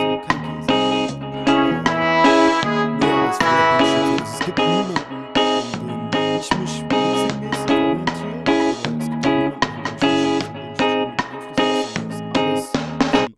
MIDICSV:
0, 0, Header, 1, 6, 480
1, 0, Start_track
1, 0, Key_signature, 4, "minor"
1, 0, Tempo, 777202
1, 666, Time_signature, 4, 2, 24, 8
1, 8198, End_track
2, 0, Start_track
2, 0, Title_t, "Clean electric guitar"
2, 0, Program_c, 0, 27
2, 0, Note_on_c, 0, 60, 87
2, 0, Note_on_c, 0, 63, 88
2, 0, Note_on_c, 0, 68, 88
2, 80, Note_off_c, 0, 60, 0
2, 83, Note_off_c, 0, 63, 0
2, 85, Note_off_c, 0, 68, 0
2, 423, Note_on_c, 0, 60, 94
2, 429, Note_on_c, 0, 63, 81
2, 434, Note_on_c, 0, 68, 89
2, 556, Note_off_c, 0, 68, 0
2, 560, Note_off_c, 0, 60, 0
2, 563, Note_off_c, 0, 63, 0
2, 564, Note_on_c, 0, 68, 69
2, 569, Note_on_c, 0, 63, 64
2, 573, Note_on_c, 0, 60, 60
2, 641, Note_off_c, 0, 68, 0
2, 644, Note_off_c, 0, 63, 0
2, 646, Note_off_c, 0, 60, 0
2, 906, Note_on_c, 0, 61, 78
2, 913, Note_on_c, 0, 64, 81
2, 916, Note_on_c, 0, 68, 79
2, 1042, Note_off_c, 0, 61, 0
2, 1045, Note_off_c, 0, 64, 0
2, 1047, Note_off_c, 0, 68, 0
2, 1384, Note_on_c, 0, 61, 83
2, 1389, Note_on_c, 0, 64, 95
2, 1395, Note_on_c, 0, 68, 95
2, 1521, Note_off_c, 0, 61, 0
2, 1523, Note_off_c, 0, 64, 0
2, 1526, Note_off_c, 0, 68, 0
2, 1861, Note_on_c, 0, 61, 74
2, 1867, Note_on_c, 0, 64, 81
2, 1871, Note_on_c, 0, 68, 91
2, 1999, Note_off_c, 0, 61, 0
2, 2002, Note_off_c, 0, 64, 0
2, 2004, Note_off_c, 0, 68, 0
2, 2343, Note_on_c, 0, 61, 84
2, 2348, Note_on_c, 0, 64, 92
2, 2353, Note_on_c, 0, 68, 93
2, 2478, Note_off_c, 0, 68, 0
2, 2480, Note_off_c, 0, 61, 0
2, 2483, Note_off_c, 0, 64, 0
2, 2485, Note_on_c, 0, 68, 59
2, 2490, Note_on_c, 0, 64, 55
2, 2494, Note_on_c, 0, 61, 49
2, 2562, Note_off_c, 0, 68, 0
2, 2564, Note_off_c, 0, 64, 0
2, 2566, Note_off_c, 0, 61, 0
2, 2826, Note_on_c, 0, 60, 80
2, 2830, Note_on_c, 0, 63, 75
2, 2835, Note_on_c, 0, 68, 94
2, 2962, Note_off_c, 0, 60, 0
2, 2964, Note_off_c, 0, 63, 0
2, 2967, Note_off_c, 0, 68, 0
2, 3309, Note_on_c, 0, 60, 84
2, 3313, Note_on_c, 0, 63, 94
2, 3316, Note_on_c, 0, 68, 96
2, 3443, Note_off_c, 0, 60, 0
2, 3445, Note_off_c, 0, 63, 0
2, 3447, Note_off_c, 0, 68, 0
2, 3787, Note_on_c, 0, 60, 80
2, 3795, Note_on_c, 0, 63, 84
2, 3797, Note_on_c, 0, 68, 85
2, 3923, Note_off_c, 0, 60, 0
2, 3926, Note_off_c, 0, 63, 0
2, 3928, Note_off_c, 0, 68, 0
2, 4265, Note_on_c, 0, 60, 84
2, 4273, Note_on_c, 0, 63, 85
2, 4279, Note_on_c, 0, 68, 91
2, 4398, Note_off_c, 0, 68, 0
2, 4401, Note_off_c, 0, 60, 0
2, 4405, Note_off_c, 0, 63, 0
2, 4406, Note_on_c, 0, 68, 60
2, 4414, Note_on_c, 0, 63, 62
2, 4418, Note_on_c, 0, 60, 52
2, 4482, Note_off_c, 0, 68, 0
2, 4487, Note_off_c, 0, 63, 0
2, 4488, Note_off_c, 0, 60, 0
2, 4748, Note_on_c, 0, 61, 80
2, 4755, Note_on_c, 0, 64, 92
2, 4760, Note_on_c, 0, 68, 108
2, 4883, Note_off_c, 0, 61, 0
2, 4887, Note_off_c, 0, 64, 0
2, 4889, Note_off_c, 0, 68, 0
2, 5232, Note_on_c, 0, 61, 85
2, 5237, Note_on_c, 0, 64, 107
2, 5241, Note_on_c, 0, 68, 107
2, 5365, Note_off_c, 0, 61, 0
2, 5368, Note_off_c, 0, 64, 0
2, 5370, Note_off_c, 0, 68, 0
2, 5710, Note_on_c, 0, 61, 76
2, 5715, Note_on_c, 0, 64, 80
2, 5721, Note_on_c, 0, 68, 75
2, 5841, Note_off_c, 0, 68, 0
2, 5844, Note_off_c, 0, 61, 0
2, 5847, Note_off_c, 0, 64, 0
2, 6189, Note_on_c, 0, 61, 92
2, 6196, Note_on_c, 0, 64, 88
2, 6197, Note_on_c, 0, 68, 86
2, 6319, Note_off_c, 0, 68, 0
2, 6324, Note_off_c, 0, 61, 0
2, 6325, Note_off_c, 0, 64, 0
2, 6327, Note_on_c, 0, 68, 62
2, 6333, Note_on_c, 0, 64, 51
2, 6337, Note_on_c, 0, 61, 42
2, 6403, Note_off_c, 0, 68, 0
2, 6406, Note_off_c, 0, 64, 0
2, 6409, Note_off_c, 0, 61, 0
2, 6667, Note_on_c, 0, 60, 77
2, 6674, Note_on_c, 0, 63, 78
2, 6680, Note_on_c, 0, 68, 87
2, 6803, Note_off_c, 0, 60, 0
2, 6807, Note_off_c, 0, 63, 0
2, 6810, Note_off_c, 0, 68, 0
2, 7149, Note_on_c, 0, 60, 88
2, 7154, Note_on_c, 0, 63, 81
2, 7161, Note_on_c, 0, 68, 88
2, 7285, Note_off_c, 0, 60, 0
2, 7287, Note_off_c, 0, 63, 0
2, 7291, Note_off_c, 0, 68, 0
2, 7627, Note_on_c, 0, 60, 88
2, 7632, Note_on_c, 0, 63, 84
2, 7638, Note_on_c, 0, 68, 77
2, 7764, Note_off_c, 0, 60, 0
2, 7766, Note_off_c, 0, 63, 0
2, 7770, Note_off_c, 0, 68, 0
2, 8110, Note_on_c, 0, 60, 86
2, 8115, Note_on_c, 0, 63, 79
2, 8120, Note_on_c, 0, 68, 94
2, 8198, Note_off_c, 0, 60, 0
2, 8198, Note_off_c, 0, 63, 0
2, 8198, Note_off_c, 0, 68, 0
2, 8198, End_track
3, 0, Start_track
3, 0, Title_t, "Horn section"
3, 0, Program_c, 1, 61
3, 904, Note_on_c, 1, 49, 81
3, 904, Note_on_c, 1, 61, 83
3, 1096, Note_off_c, 1, 61, 0
3, 1097, Note_off_c, 1, 49, 0
3, 1141, Note_on_c, 1, 52, 98
3, 1142, Note_on_c, 1, 64, 117
3, 1598, Note_off_c, 1, 52, 0
3, 1599, Note_off_c, 1, 64, 0
3, 1624, Note_on_c, 1, 56, 89
3, 1625, Note_on_c, 1, 68, 101
3, 1736, Note_off_c, 1, 56, 0
3, 1737, Note_off_c, 1, 68, 0
3, 1861, Note_on_c, 1, 54, 78
3, 1861, Note_on_c, 1, 66, 88
3, 2055, Note_off_c, 1, 54, 0
3, 2055, Note_off_c, 1, 66, 0
3, 2104, Note_on_c, 1, 64, 115
3, 2105, Note_on_c, 1, 52, 109
3, 2462, Note_off_c, 1, 52, 0
3, 2462, Note_off_c, 1, 64, 0
3, 8198, End_track
4, 0, Start_track
4, 0, Title_t, "Fingered electric bass"
4, 0, Program_c, 2, 33
4, 0, Note_on_c, 2, 32, 91
4, 81, Note_off_c, 2, 32, 0
4, 193, Note_on_c, 2, 39, 78
4, 419, Note_off_c, 2, 39, 0
4, 429, Note_on_c, 2, 36, 82
4, 657, Note_off_c, 2, 36, 0
4, 672, Note_on_c, 2, 37, 102
4, 1032, Note_off_c, 2, 37, 0
4, 1052, Note_on_c, 2, 40, 97
4, 1374, Note_off_c, 2, 40, 0
4, 1629, Note_on_c, 2, 39, 88
4, 1857, Note_off_c, 2, 39, 0
4, 1870, Note_on_c, 2, 37, 95
4, 2001, Note_off_c, 2, 37, 0
4, 2112, Note_on_c, 2, 32, 94
4, 2338, Note_off_c, 2, 32, 0
4, 2348, Note_on_c, 2, 30, 89
4, 2588, Note_off_c, 2, 30, 0
4, 2588, Note_on_c, 2, 32, 95
4, 2973, Note_off_c, 2, 32, 0
4, 2973, Note_on_c, 2, 36, 88
4, 3294, Note_off_c, 2, 36, 0
4, 3549, Note_on_c, 2, 33, 89
4, 3777, Note_off_c, 2, 33, 0
4, 3790, Note_on_c, 2, 32, 93
4, 3921, Note_off_c, 2, 32, 0
4, 4033, Note_on_c, 2, 39, 92
4, 4259, Note_off_c, 2, 39, 0
4, 4268, Note_on_c, 2, 36, 94
4, 4496, Note_off_c, 2, 36, 0
4, 4511, Note_on_c, 2, 37, 109
4, 4871, Note_off_c, 2, 37, 0
4, 4895, Note_on_c, 2, 40, 93
4, 5216, Note_off_c, 2, 40, 0
4, 5468, Note_on_c, 2, 39, 103
4, 5697, Note_off_c, 2, 39, 0
4, 5711, Note_on_c, 2, 37, 104
4, 5842, Note_off_c, 2, 37, 0
4, 5952, Note_on_c, 2, 32, 92
4, 6179, Note_off_c, 2, 32, 0
4, 6189, Note_on_c, 2, 30, 90
4, 6433, Note_off_c, 2, 30, 0
4, 6433, Note_on_c, 2, 32, 95
4, 6818, Note_off_c, 2, 32, 0
4, 6818, Note_on_c, 2, 36, 87
4, 7139, Note_off_c, 2, 36, 0
4, 7390, Note_on_c, 2, 33, 95
4, 7619, Note_off_c, 2, 33, 0
4, 7634, Note_on_c, 2, 32, 94
4, 7765, Note_off_c, 2, 32, 0
4, 7877, Note_on_c, 2, 39, 87
4, 8103, Note_off_c, 2, 39, 0
4, 8124, Note_on_c, 2, 36, 88
4, 8198, Note_off_c, 2, 36, 0
4, 8198, End_track
5, 0, Start_track
5, 0, Title_t, "Muted clean electric guitar strokes"
5, 5849, Note_on_c, 9, 29, 49
5, 5910, Note_off_c, 9, 29, 0
5, 8198, End_track
6, 0, Start_track
6, 0, Title_t, "Drums"
6, 186, Note_on_c, 9, 37, 112
6, 187, Note_on_c, 9, 36, 122
6, 248, Note_off_c, 9, 37, 0
6, 249, Note_off_c, 9, 36, 0
6, 424, Note_on_c, 9, 36, 82
6, 426, Note_on_c, 9, 46, 77
6, 486, Note_off_c, 9, 36, 0
6, 488, Note_off_c, 9, 46, 0
6, 666, Note_on_c, 9, 44, 65
6, 728, Note_off_c, 9, 44, 0
6, 908, Note_on_c, 9, 42, 76
6, 969, Note_off_c, 9, 42, 0
6, 1149, Note_on_c, 9, 37, 112
6, 1210, Note_off_c, 9, 37, 0
6, 1385, Note_on_c, 9, 46, 90
6, 1447, Note_off_c, 9, 46, 0
6, 1623, Note_on_c, 9, 36, 114
6, 1625, Note_on_c, 9, 44, 56
6, 1685, Note_off_c, 9, 36, 0
6, 1687, Note_off_c, 9, 44, 0
6, 1863, Note_on_c, 9, 42, 76
6, 1864, Note_on_c, 9, 36, 100
6, 1925, Note_off_c, 9, 42, 0
6, 1926, Note_off_c, 9, 36, 0
6, 2103, Note_on_c, 9, 37, 107
6, 2106, Note_on_c, 9, 36, 127
6, 2165, Note_off_c, 9, 37, 0
6, 2168, Note_off_c, 9, 36, 0
6, 2342, Note_on_c, 9, 46, 79
6, 2343, Note_on_c, 9, 36, 80
6, 2403, Note_off_c, 9, 46, 0
6, 2405, Note_off_c, 9, 36, 0
6, 2581, Note_on_c, 9, 44, 59
6, 2584, Note_on_c, 9, 36, 106
6, 2643, Note_off_c, 9, 44, 0
6, 2646, Note_off_c, 9, 36, 0
6, 2723, Note_on_c, 9, 37, 69
6, 2784, Note_off_c, 9, 37, 0
6, 2822, Note_on_c, 9, 36, 99
6, 2825, Note_on_c, 9, 46, 55
6, 2884, Note_off_c, 9, 36, 0
6, 2887, Note_off_c, 9, 46, 0
6, 3063, Note_on_c, 9, 44, 61
6, 3065, Note_on_c, 9, 36, 91
6, 3065, Note_on_c, 9, 37, 93
6, 3124, Note_off_c, 9, 44, 0
6, 3126, Note_off_c, 9, 37, 0
6, 3127, Note_off_c, 9, 36, 0
6, 3306, Note_on_c, 9, 46, 88
6, 3307, Note_on_c, 9, 36, 87
6, 3368, Note_off_c, 9, 36, 0
6, 3368, Note_off_c, 9, 46, 0
6, 3543, Note_on_c, 9, 36, 108
6, 3544, Note_on_c, 9, 44, 56
6, 3605, Note_off_c, 9, 36, 0
6, 3606, Note_off_c, 9, 44, 0
6, 3781, Note_on_c, 9, 46, 54
6, 3785, Note_on_c, 9, 36, 99
6, 3842, Note_off_c, 9, 46, 0
6, 3846, Note_off_c, 9, 36, 0
6, 4022, Note_on_c, 9, 44, 70
6, 4023, Note_on_c, 9, 37, 106
6, 4026, Note_on_c, 9, 36, 113
6, 4083, Note_off_c, 9, 44, 0
6, 4085, Note_off_c, 9, 37, 0
6, 4088, Note_off_c, 9, 36, 0
6, 4264, Note_on_c, 9, 36, 91
6, 4265, Note_on_c, 9, 46, 78
6, 4326, Note_off_c, 9, 36, 0
6, 4326, Note_off_c, 9, 46, 0
6, 4506, Note_on_c, 9, 36, 108
6, 4506, Note_on_c, 9, 44, 60
6, 4567, Note_off_c, 9, 44, 0
6, 4568, Note_off_c, 9, 36, 0
6, 4647, Note_on_c, 9, 37, 67
6, 4709, Note_off_c, 9, 37, 0
6, 4743, Note_on_c, 9, 36, 100
6, 4747, Note_on_c, 9, 42, 70
6, 4805, Note_off_c, 9, 36, 0
6, 4809, Note_off_c, 9, 42, 0
6, 4986, Note_on_c, 9, 36, 99
6, 4987, Note_on_c, 9, 37, 105
6, 5048, Note_off_c, 9, 36, 0
6, 5049, Note_off_c, 9, 37, 0
6, 5227, Note_on_c, 9, 36, 95
6, 5227, Note_on_c, 9, 46, 80
6, 5289, Note_off_c, 9, 36, 0
6, 5289, Note_off_c, 9, 46, 0
6, 5463, Note_on_c, 9, 36, 122
6, 5464, Note_on_c, 9, 44, 64
6, 5525, Note_off_c, 9, 36, 0
6, 5526, Note_off_c, 9, 44, 0
6, 5701, Note_on_c, 9, 42, 77
6, 5705, Note_on_c, 9, 36, 97
6, 5762, Note_off_c, 9, 42, 0
6, 5767, Note_off_c, 9, 36, 0
6, 5943, Note_on_c, 9, 37, 113
6, 5948, Note_on_c, 9, 36, 118
6, 6005, Note_off_c, 9, 37, 0
6, 6010, Note_off_c, 9, 36, 0
6, 6085, Note_on_c, 9, 37, 62
6, 6147, Note_off_c, 9, 37, 0
6, 6185, Note_on_c, 9, 36, 86
6, 6187, Note_on_c, 9, 46, 81
6, 6247, Note_off_c, 9, 36, 0
6, 6249, Note_off_c, 9, 46, 0
6, 6427, Note_on_c, 9, 36, 107
6, 6427, Note_on_c, 9, 44, 63
6, 6488, Note_off_c, 9, 36, 0
6, 6488, Note_off_c, 9, 44, 0
6, 6665, Note_on_c, 9, 36, 103
6, 6668, Note_on_c, 9, 42, 72
6, 6727, Note_off_c, 9, 36, 0
6, 6730, Note_off_c, 9, 42, 0
6, 6909, Note_on_c, 9, 36, 103
6, 6912, Note_on_c, 9, 37, 102
6, 6970, Note_off_c, 9, 36, 0
6, 6974, Note_off_c, 9, 37, 0
6, 7150, Note_on_c, 9, 36, 89
6, 7150, Note_on_c, 9, 46, 92
6, 7211, Note_off_c, 9, 36, 0
6, 7211, Note_off_c, 9, 46, 0
6, 7385, Note_on_c, 9, 44, 61
6, 7386, Note_on_c, 9, 36, 106
6, 7447, Note_off_c, 9, 44, 0
6, 7448, Note_off_c, 9, 36, 0
6, 7626, Note_on_c, 9, 42, 73
6, 7629, Note_on_c, 9, 36, 102
6, 7687, Note_off_c, 9, 42, 0
6, 7690, Note_off_c, 9, 36, 0
6, 7871, Note_on_c, 9, 38, 57
6, 7872, Note_on_c, 9, 36, 123
6, 7933, Note_off_c, 9, 38, 0
6, 7934, Note_off_c, 9, 36, 0
6, 8032, Note_on_c, 9, 38, 76
6, 8094, Note_off_c, 9, 38, 0
6, 8114, Note_on_c, 9, 38, 71
6, 8176, Note_off_c, 9, 38, 0
6, 8198, End_track
0, 0, End_of_file